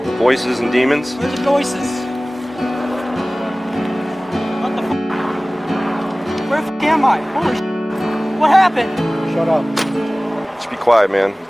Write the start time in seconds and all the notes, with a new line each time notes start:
0.04 F#3 B3 D4 F#4
0.62 B3 D4 F#4
1.21 F#3 B3 D4 F#4
1.79 B3 D4 F#4
2.58 B3 D4 F#4
3.16 F#3 A3 C#4 F#4
3.74 F#3 A3 C#4 F#4
4.32 F#3 A3 C#4 F#4
4.90 F#3 A3 C#4 F#4
5.67 F#3 A3 C#4 F#4
6.26 F#3 A3 D4 F#4
6.84 A3 D4 F#4
7.42 F#3 A3 D4 F#4
8.00 A3 D4 F#4
8.78 A3 D4 F#4
8.97 C#3 E3 A3 C#4 A4
9.94 A3 C#4 A4